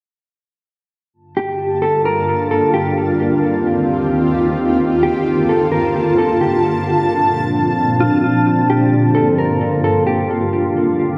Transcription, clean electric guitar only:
1.37 1.80 G4 medium
1.82 2.04 A4 medium
2.05 2.48 A#4 medium
2.51 2.73 A4 medium
2.74 2.96 G4 medium
5.03 5.46 G4 medium
5.49 5.71 A4 medium
5.72 6.15 A#4 medium
6.18 6.40 A4 medium
6.41 6.62 G4 medium
8.00 8.22 F4 medium
8.24 8.46 F4 medium
8.70 9.13 G4 medium
9.15 9.37 A4 medium
9.38 9.81 A#4 medium
9.84 10.06 A4 medium
10.07 10.28 G4 medium

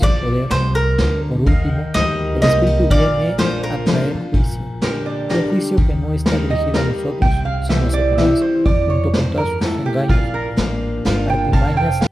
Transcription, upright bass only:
0.02 0.38 A#1 medium
0.50 0.91 C2 medium
0.99 1.40 D2 medium
1.47 1.82 D#2 medium
1.95 2.36 D2 medium
2.43 2.84 C2 loud
2.91 3.96 A#1 medium
4.34 5.40 A#1 medium
5.78 6.84 D#2 medium
7.22 8.28 C2 medium
8.66 9.71 F2 medium
10.09 10.45 A#1 medium
10.58 10.98 A1 medium
11.06 11.46 G1 medium
11.54 12.07 F1 medium

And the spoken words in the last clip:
su poder. Por último, el Espíritu viene a traer juicio, un juicio que no está dirigido a nosotros, sino a Satanás, junto con todos sus engaños, artimañas